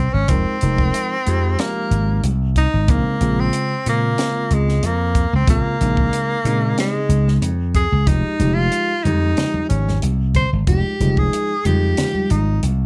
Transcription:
Already playing: C4
0.13 G#1 C#4
0.28 F1 F3 G#3 C4 D#4 A#4, kick, closed hi-hat
0.61 F1 F3 G#3 D#4 A#4, closed hi-hat
0.78 kick
0.94 closed hi-hat
1.26 F2 F3 G#3 D#4 G4, closed hi-hat
1.59 A#3, snare, closed hi-hat
1.91 G#1, closed hi-hat
2.23 C2, closed hi-hat
2.56 D#4, kick, closed hi-hat
2.74 G#1
2.88 A#1 C#3 G#3 A#3 C4 D#4, kick, closed hi-hat
3.20 A#1 C#3 G#3 C4 F4, closed hi-hat
3.40 C4
3.53 closed hi-hat
3.86 A#2 C#3 G#3 A#3 C4 F4, closed hi-hat
4.18 snare, closed hi-hat
4.51 C#2 G#3, closed hi-hat
4.69 snare
4.83 F2 A#3, closed hi-hat
5.15 kick, closed hi-hat
5.33 C#2 C4
5.47 A#1 C#3 G#3 A#3 C4 F4, kick, closed hi-hat
5.80 A#1 C#3 G#3 C4 D#4, closed hi-hat
5.97 kick
6.13 closed hi-hat
6.45 A#2 C#3 G#3 C4 D#4, closed hi-hat
6.78 G#3, snare, closed hi-hat
7.09 C#2, closed hi-hat
7.28 snare
7.41 F2, closed hi-hat
7.75 G#4, kick, closed hi-hat
7.92 C#2
8.07 F1 F3 G#3 D#4 G4, kick, closed hi-hat
8.40 F1 F3 G#3 D#4 G4, closed hi-hat, high conga, low conga
8.54 F4
8.72 closed hi-hat
9.03 F2 F3 G#3 D#4 G4, closed hi-hat, high conga, low conga
9.37 snare, closed hi-hat, low conga
9.54 high conga
9.69 G#1 C#4, closed hi-hat
9.88 snare, high conga
10.02 C2, closed hi-hat
10.35 C5, kick, closed hi-hat, low conga
10.53 G#1
10.67 F1 F3 G#3 D#4 G4, kick, closed hi-hat
11.00 F1 F3 G#3 D#4 G#4, closed hi-hat, high conga, low conga
11.17 G#4, kick
11.33 closed hi-hat
11.65 F2 F3 G#3 D#4 F4 G4, closed hi-hat, high conga, low conga
11.97 snare, closed hi-hat, low conga
12.15 high conga
12.30 G#1 D#4, closed hi-hat
12.63 C2, closed hi-hat

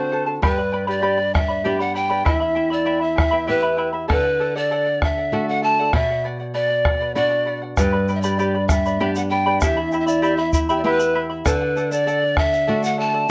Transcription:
Already playing: D3 C4 D4 F#4 A4 C5 A5
0.12 A4 C5 F#5 A5
0.26 A4 C5 A5, bombo rim
0.42 G2 G4 B4 D5 G5 B5, bombo rim, bombo low
0.58 B4 D5 B5, bombo rim
0.72 B4 D5 G5 B5
0.87 G4 B4 D5 G5 B5
1.02 G4 B4 D5 G5 B5, bombo rim
1.18 B4 D5 B5
1.34 B4 D5 E5 G5 B5, bombo rim, bombo low
1.48 B4 D5 B5
1.64 B3 D4 G4 B4 D5 G5 B5, bombo rim
1.79 B4 D5 F#5 B5
1.94 B4 D5 G5 B5, bombo rim
2.09 G4 B4 D5 G5 B5
2.25 E2 E4 B4 E5 G5 B5, bombo rim, bombo low
2.40 E4 E5 B5, bombo rim
2.55 E4 E5 G5 B5
2.70 E4 D5 E5 B5
2.85 E4 B4 E5 G5 B5, bombo rim
3.00 E4 E5 B5
3.16 E4 E5 G5 B5, bombo rim, bombo low
3.31 E4 B4 E5 G5 B5
3.47 B3 E4 G4 B4 E5 G5 B5, bombo rim
3.63 E4 E5 B5
3.77 E4 E5 G5 B5, bombo rim
3.93 E4 E5 B5
4.08 D3 A4 B4 D5 F#5, bombo rim, bombo low
4.23 D5 F#5, bombo rim
4.40 A4 D5 F#5
4.55 A4 D5 F#5
4.71 A4 D5 F#5, bombo rim
4.86 D5 F#5
5.02 A4 D5 E5 F#5, bombo rim, bombo low
5.17 D5 F#5
5.32 A3 D4 F#4 A4 D5 F#5, bombo rim
5.48 D5 F#5
5.62 A4 D5 F#5 A5, bombo rim
5.79 A4 D5 F#5
5.93 B2 B4 D5 E5 F#5, bombo rim, bombo low
6.09 D5 F#5, bombo rim
6.24 B4 D5 F#5, bombo rim
6.40 D5 F#5
6.54 B4 D5 F#5
6.69 D5 F#5
6.85 B4 D5 F#5, bombo rim, bombo low
7.00 B4 D5 F#5
7.15 B3 D4 F#4 B4 D5 F#5
7.30 D5 F#5, bombo rim
7.46 B4 D5 F#5
7.62 D5 F#5, bombo rim
7.77 G2 G4 B4 D5 G5 B5, bombo rim, bombo low, shaker
7.93 B4 D5 B5, bombo rim
8.08 B4 D5 G5 B5, shaker
8.15 E5
8.21 G4 B4 D5 G5 B5, shaker
8.39 G4 B4 D5 G5 B5, bombo rim, shaker
8.55 B4 D5 B5
8.68 B4 D5 E5 G5 B5, bombo rim, bombo low, shaker
8.85 B4 D5 B5, shaker
9.00 B3 D4 G4 B4 D5 G5 B5, bombo rim
9.16 B4 D5 F#5 B5, shaker
9.30 B4 D5 G5 B5, bombo rim
9.46 G4 B4 D5 G5 B5
9.61 E2 E4 G4 E5 G5 B5, bombo rim, bombo low, shaker
9.77 E4 E5 B5, bombo rim
9.92 E4 E5 G5 B5, shaker
10.00 E5
10.07 E4 D5 E5 B5, shaker
10.22 E4 G4 E5 G5 B5, bombo rim, shaker
10.37 E4 E5 B5
10.53 E4 E5 G5 B5, bombo low, shaker
10.69 E4 G4 E5 G5 B5, shaker
10.78 D5
10.84 B3 E4 G4 B4 E5 G5 B5, bombo rim
10.99 E4 E5 B5, shaker
11.14 E4 E5 G5 B5, bombo rim
11.30 E4 E5 B5
11.45 D3 A4 B4 D5 F#5, bombo rim, bombo low, shaker
11.61 D5 F#5, bombo rim
11.76 A4 D5 F#5, shaker
11.91 A4 D5 F#5, shaker
12.07 A4 D5 F#5, bombo rim, shaker
12.21 D5 F#5
12.37 A4 D5 E5 F#5, bombo rim, bombo low
12.53 D5 F#5, shaker
12.67 A3 D4 F#4 A4 D5 F#5, bombo rim
12.83 D5 F#5, shaker
12.97 A4 D5 F#5 A5, bombo rim
13.14 A4 D5 F#5

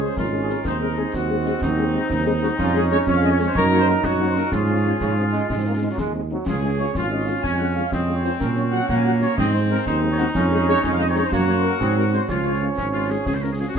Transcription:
Already playing: G#3 C#4 G#4
0.01 G#3 C#4 G#4 C5
0.17 G#1 F4 A#4, concert bass drum, snare
0.33 G#3 C#4 G#4
0.41 G#4
0.49 G#3 C#4 G#4 A#4, snare
0.64 D#2 G#3 C4 D#4 C5, concert bass drum, snare
0.81 G#3 C4 G#4 A#4
0.97 G#3 C4 G#4
1.14 D#2 F#4, concert bass drum, snare
1.30 G#3 C4 G#4
1.46 G#3 C4 G#4, snare
1.62 D#2 D#4, concert bass drum, snare
1.78 G#3 C4 G#4
1.94 G#3 C4 G#4
2.10 D#2, concert bass drum, snare
2.26 G#3 C4 G#4
2.42 G#3 C4 F#4 G#4, snare
2.58 F2 G#3 C#4 F4, concert bass drum, snare, crash
2.75 G#3 C#4 G#4
2.91 G#3 C#4 G#4 C#5
3.07 F2 C#4 C#5, concert bass drum, snare
3.15 F5
3.23 G#3 C#4 G#4 D#5
3.31 C#5
3.39 G#3 C#4 G#4 C#5, snare
3.47 C5
3.55 F#2 F#3 D#4 A#4 C#5, concert bass drum, snare
3.72 A#3 D#4 F#4 C#5
3.79 C5
3.87 A#3 D#4 F#4 A#4
4.03 F#2 F#4 C#5, concert bass drum, snare
4.20 A#3 D#4 F#4
4.28 C5
4.35 A#3 D#4 F#4 A#4, snare
4.51 G#2 F3 C#4 F4 G#4, concert bass drum, snare
4.69 G#3 C#4 F4
4.85 G#3 C#4 F4
5.00 G#2 C#3, concert bass drum, snare
5.17 F3 G#3 C#4 F4
5.32 G#3 C#4 F4, snare
5.49 G#2 G#3, concert bass drum, snare
5.58 C4
5.66 G#3 A#3 C4 D#4
5.75 G#3
5.82 G#3 C4 D#4
5.90 F#3
5.98 D#2 G#3, concert bass drum, snare
6.14 G#3 C4 D#4
6.30 F#3 G#3 C4 D#4
6.46 C#2 C#4 F4 G#4, concert bass drum, snare, crash
6.62 G#3 C#4 F4 G#4
6.78 G#3 C#4 F4 C#5
6.94 G#1 F4 C#5, concert bass drum, snare
7.02 F5
7.10 G#3 C#4 F4 D#5
7.25 G#3 C#4 F4 F5, snare
7.42 F2 G#3 C#4 G#5, concert bass drum, snare
7.58 G#3 C#4 F4 F#5
7.74 G#3 C#4 F4 F5
7.91 F2 C4 D#5, concert bass drum, snare
8.08 G#3 C#4 F4
8.15 C#5
8.24 G#3 C#4 F4 C5, snare
8.40 A#2 F#3 C#4 A#4, concert bass drum, snare
8.55 F#3 C#4 F#4 C#5
8.71 F#3 C#4 F#4 F#5
8.88 A#2 A#3 F#5, concert bass drum, snare
8.97 G#5
9.04 F#3 C#4 F#4 F#5
9.21 F#3 C#4 F#4 C#5, snare
9.37 G#2 G#3 C4 D#5, concert bass drum, snare
9.53 G#3 C4 D#4 C5
9.69 G#3 C4 D#4 A#4
9.86 D#2 D#4 C5, concert bass drum, snare
10.02 G#3 C4 D#4
10.11 C#5
10.18 G#3 C4 D#4 F#4, snare
10.34 F2 G#3 C#4 F4, concert bass drum, snare, crash
10.51 G#3 C#4 G#4
10.67 G#3 C#4 G#4 C#5
10.82 F2 G#3 C#4 C#5, concert bass drum, snare
10.92 F5
11.00 G#3 C#4 G#4 D#5
11.08 C4 C#5
11.16 G#3 C#4 G#4 C#5, snare
11.25 C5
11.31 F#2 F#3 A#3 F#4 C#5, concert bass drum, snare
11.48 A#3 C#4 F#4 C#5
11.56 C5
11.63 A#3 C#4 F#4 A#4
11.80 G#2 F#3 C4 G#4, concert bass drum, snare
11.97 G#3 C4 F#4 A#4
12.13 G#3 C4 F#4 C5, snare
12.28 C#2 F3 C#4 F4 C#5, concert bass drum, snare
12.45 G#3 C#4 F4
12.62 G#3 C#4 F4
12.77 G#1 C#4, concert bass drum, snare
12.93 G#3 C#4 F4
13.10 G#3 C#4 F4 G#4, snare
13.26 C#2 G#4, concert bass drum, snare
13.35 C5
13.42 G#3 C#4 F4 A#4
13.52 G#4
13.59 G#3 C#4 F4 G#4
13.68 F#4
13.75 G#1 G#4, concert bass drum, snare

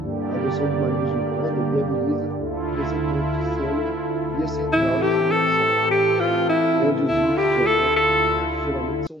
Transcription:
Already playing: D3
0.02 G2 A#3 G4 D5
2.37 D2 E4 F4 A4
4.72 A2 E3 C4 E4 G4
5.02 G4
5.31 A4
5.91 G4
6.20 F4
6.49 E4
7.08 D2 D3 E4 F4
7.37 G4
7.67 A4
7.96 A4

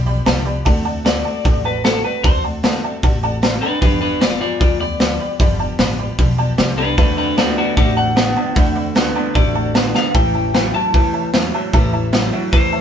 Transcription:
Already playing: B1
0.06 F3 G3 B3 G4 D5 G5 B5
0.26 C2 G2 D3 F3 G3 B3 G4 D5 G5 A5, snare, open hi-hat
0.45 F3 G3 B3 G4 D5 G5 B5
0.65 D2 D3 A3 C4 F#4 D5 F#5 A5, kick, open hi-hat
0.85 A3 C4 F#4 D5 F#5 A5
1.05 D3 A3 C4 F#4 D5 F#5 A5, snare, open hi-hat
1.24 A3 C4 F#4 D5 F#5 A5
1.44 A1 D3 A3 C4 F#4 D5 F#5 A5, kick, open hi-hat
1.64 A3 C4 F#4 B4 D5 F#5 A5
1.84 D3 A3 C4 F#4 A4 D5 F#5 A5, snare, open hi-hat
2.04 A3 C4 F#4 B4 D5 F#5 A5
2.23 D2 D3 A3 C4 F#4 C5 D5 F#5 A5, kick, open hi-hat
2.44 A3 C4 F#4 D5 F#5 A5
2.63 D3 A3 C4 F#4 D5 F#5 A5, snare, open hi-hat
2.83 A3 C4 F#4 D5 F#5 A5
3.02 A1 D3 A3 C4 F#4 D5 F#5 A5, kick, open hi-hat
3.22 A3 C4 F#4 D5 F#5 A5
3.42 D3 A3 C4 F#4 D5 F#5 A5, snare, open hi-hat
3.61 A3 C4 D4 F#4 B4 D5 F#5 A5
3.81 G1 G2 D3 F3 G3 B3 D4 G4 B4 D5 G5 B5, kick, open hi-hat
4.01 F3 G3 B3 D4 G4 B4 D5 G5 B5
4.20 G2 D3 F3 G3 B3 F4 G4 D5 G5 B5, snare, open hi-hat
4.41 F3 G3 B3 F4 G4 D5 G5 B5
4.60 D2 F3 G3 B3 F4 G4 D5 G5 B5, kick, open hi-hat
4.80 F3 G3 B3 G4 D5 G5 B5
5.00 G2 D3 F3 G3 B3 G4 D5 G5 B5, snare, open hi-hat
5.20 F3 G3 B3 G4 D5 G5 B5
5.39 G1 G2 D3 F3 G3 B3 G4 D5 G5 B5, kick, open hi-hat
5.59 F3 G3 B3 G4 D5 G5 A5
5.79 A1 G2 D3 F3 G3 B3 G4 D5 G5 B5, snare, open hi-hat
5.99 F3 G3 B3 G4 D5 G5 B5
6.18 B1 F3 G3 B3 G4 D5 G5 B5, kick, open hi-hat
6.38 F3 G3 B3 G4 D5 G5 A5
6.58 C2 G2 D3 F3 G3 B3 G4 D5 G5 D6, snare, open hi-hat
6.77 F3 G3 B3 D4 G4 B4 D5 G5 B5
6.97 D2 D3 A3 C4 D4 F#4 B4 D5 F#5 A5, kick, open hi-hat
7.17 A3 C4 D4 F#4 B4 D5 F#5 A5
7.37 D3 A3 B3 C4 F#4 D5 F#5 A5, snare, open hi-hat
7.57 D3 A3 B3 C4 F#4 D5 F#5 A5
7.77 A1 D3 A3 C4 F#4 D5 F#5 A5, kick, open hi-hat
7.96 A3 C4 F#4 D5 F#5 A5
8.16 D3 A3 B3 C4 F#4 D5 F#5 A5, snare, open hi-hat
8.35 D3 A3 B3 C4 F#4 D5 F#5 A5
8.55 D2 D3 A3 C4 F#4 D5 F#5 B5, kick, open hi-hat
8.75 A3 C4 F#4 D5 F#5 B5
8.95 D3 A3 B3 C4 F#4 D5 F#5 A5, snare, open hi-hat
9.14 D3 A3 B3 C4 F#4 D5 F#5 A5
9.34 A1 D3 A3 C4 F#4 D5 F#5 A5, kick, open hi-hat
9.54 A3 C4 F#4 D5 F#5 A5
9.74 D3 A3 B3 C4 F#4 D5 F#5 A5, snare, open hi-hat
9.94 D3 A3 B3 C4 F#4 D5 F5 F#5 A5, snare
10.14 A1 A2 E3 G3 C#4 E4 C#5 E5 G5 A5, kick, open hi-hat
10.34 G3 C#4 E4 C#5 E5 A5
10.54 A2 E3 F#3 G3 C#4 E4 C#5 E5 A5, snare, open hi-hat
10.74 A2 F#3 G3 C#4 E4 C#5 E5 A5
10.94 E2 A2 E3 G3 C#4 E4 C#5 E5 A5, kick, open hi-hat
11.13 G3 C#4 E4 C#5 E5 A5
11.34 A2 E3 F#3 G3 C#4 E4 C#5 E5 G5, snare, open hi-hat
11.54 A2 F#3 G3 C#4 E4 C#5 E5 A5
11.73 A1 A2 E3 G3 C#4 E4 C#5 E5 A5, kick, open hi-hat
11.93 G3 C#4 E4 C#5 E5 A5
12.13 A2 E3 F#3 G3 C#4 E4 C#5 E5 F#5, snare, open hi-hat
12.32 A2 F#3 G3 C#4 E4 C#5 E5 F#5
12.52 E2 A2 E3 G3 C#4 E4 C5 C#5 E5 A5, kick, open hi-hat
12.72 G3 C#4 E4 C#5 E5 A5

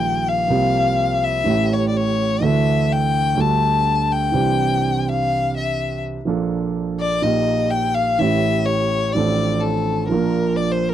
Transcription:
Already playing: A#1 A#2 D#3 G3 A#3 F4 G5
0.29 F5
0.48 C2 C3 F3 A#3 C4
0.52 G4
1.24 E5
1.44 A1 A2 E3 A3 C#4 G4
1.73 C#5
1.89 D5
1.97 C#5
2.40 D2 D3 E3 A3 D4
2.44 A4 E5
2.92 G5
3.35 D2 D3 G3 A3 D4 A4
3.41 A5
4.12 G5
4.32 C2 C3 E3 C4 D4 G4
5.09 F5
5.57 E5
6.25 A#1 A#2 F3 A#3 D4
6.29 A4
7.00 D5
7.22 A#1 A#2 F3 A#3 D#4 G4 D#5
7.70 G5
7.95 F5
8.18 A1 A2 E3 A3 C#4 E5
8.23 G4
8.66 C#5
9.13 A1 A2 F3 C4 D5
9.17 D4 A4
9.60 A4
10.08 A#1 A#2 F3 A#3 D4 A#4
10.13 A#4
10.57 D5
10.72 C5
10.89 A#4

